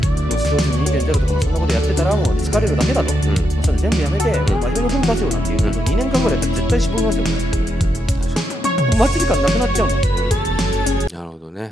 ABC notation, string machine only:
X:1
M:4/4
L:1/8
Q:1/4=108
K:F#m
V:1 name="String machine"
[A,DFd]8- | [A,DFd]8 | [G,CEc]8- | [G,CEc]8 |
[A,CFc]8 |]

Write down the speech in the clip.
でも思想地図2.0とかもそんなことやってたらもう疲れるだけだと、でもそれ全部やめて、俺真面目に本出すよなんていうことを2年間ぐらいやったら絶対しぼみますよこれ。うん。確かに。祭り感なくなっちゃうもん。うん。なるほどね。